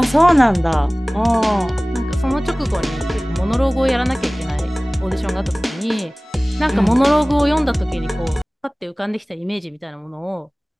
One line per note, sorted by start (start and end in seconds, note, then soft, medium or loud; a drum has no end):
0.00 0.54 F#1 loud
0.00 6.33 F#4 medium
0.00 0.74 F#5 medium
0.00 snare loud
0.00 closed hi-hat medium
0.20 closed hi-hat medium
0.29 kick medium
0.29 cross-stick medium
0.29 snare soft
0.37 closed hi-hat medium
0.55 kick loud
0.55 closed hi-hat medium
0.72 1.76 B1 loud
0.72 6.36 E5 medium
0.72 kick loud
0.72 closed hi-hat medium
0.90 closed hi-hat soft
1.08 cross-stick medium
1.08 closed hi-hat medium
1.25 kick loud
1.25 closed hi-hat soft
1.30 closed hi-hat medium
1.34 cross-stick soft
1.34 open hi-hat medium
1.43 snare loud
1.43 closed hi-hat medium
1.60 closed hi-hat medium
1.69 kick medium
1.78 2.29 B1 medium
1.78 closed hi-hat medium
1.96 cross-stick soft
1.96 closed hi-hat medium
2.13 kick loud
2.13 closed hi-hat medium
2.30 2.99 F#1 loud
2.30 closed hi-hat soft
2.48 cross-stick medium
2.48 closed hi-hat medium
2.66 kick loud
2.66 closed hi-hat soft
2.70 closed hi-hat medium
2.75 cross-stick medium
2.75 open hi-hat medium
2.83 snare loud
2.83 closed hi-hat medium
3.01 3.52 A1 loud
3.01 closed hi-hat medium
3.10 kick medium
3.10 cross-stick medium
3.10 snare soft
3.18 closed hi-hat medium
3.36 kick loud
3.36 closed hi-hat medium
3.53 4.57 B1 loud
3.53 kick loud
3.53 closed hi-hat medium
3.71 closed hi-hat soft
3.89 cross-stick medium
3.89 closed hi-hat medium
4.06 kick loud
4.06 closed hi-hat soft
4.11 closed hi-hat medium
4.15 cross-stick medium
4.15 open hi-hat medium
4.24 snare loud
4.24 closed hi-hat medium
4.41 closed hi-hat medium
4.50 kick medium
4.59 5.10 B1 medium
4.59 closed hi-hat medium
4.76 cross-stick soft
4.76 closed hi-hat medium
4.94 kick loud
4.94 closed hi-hat medium
5.11 5.62 B1 loud
5.11 cross-stick soft
5.11 closed hi-hat soft
5.17 closed hi-hat soft
5.23 closed hi-hat soft
5.29 cross-stick medium
5.29 closed hi-hat medium
5.46 kick loud
5.46 closed hi-hat soft
5.51 closed hi-hat medium
5.55 cross-stick medium
5.55 open hi-hat medium
5.64 snare loud
5.64 closed hi-hat medium
5.81 closed hi-hat medium
5.90 cross-stick medium
5.90 snare soft
5.99 closed hi-hat medium
6.17 open hi-hat soft
6.34 7.38 B1 loud
6.34 8.42 F#4 medium
6.34 8.42 F#5 medium
6.34 kick loud
6.34 closed hi-hat medium
6.34 crash medium
6.52 closed hi-hat soft
6.69 cross-stick medium
6.69 closed hi-hat medium
6.87 kick loud
6.87 closed hi-hat medium
6.91 closed hi-hat medium
6.96 cross-stick medium
6.96 open hi-hat medium
7.05 snare loud
7.05 closed hi-hat medium
7.22 closed hi-hat medium
7.31 kick medium
7.39 7.91 B1 loud
7.39 closed hi-hat medium
7.57 cross-stick soft
7.57 closed hi-hat medium
7.74 kick loud
7.74 closed hi-hat medium
7.92 8.42 F#1 loud
7.92 closed hi-hat soft
8.09 cross-stick medium
8.09 closed hi-hat medium
8.27 kick loud
8.27 closed hi-hat medium
8.31 closed hi-hat medium
8.36 cross-stick medium
8.36 open hi-hat medium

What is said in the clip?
あ、そうなんだ。うん。なんかその直後に結構モノローグをやらなきゃいけないオーディションがあった時になんかうんモノローグを読んだ時にこうパッて浮かんできたイメージみたいなものを